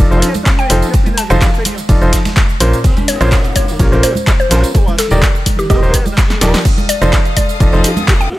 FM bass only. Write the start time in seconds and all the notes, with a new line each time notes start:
0.11 F1
0.70 F1
1.30 F1
1.89 F1
2.02 F1
2.60 A#1
3.21 A#1
3.79 A#1
3.92 A#1
4.51 A#1
5.11 D#1
5.70 D#1
5.83 D#1
6.41 D#1
7.02 F1
7.60 F1
7.73 F1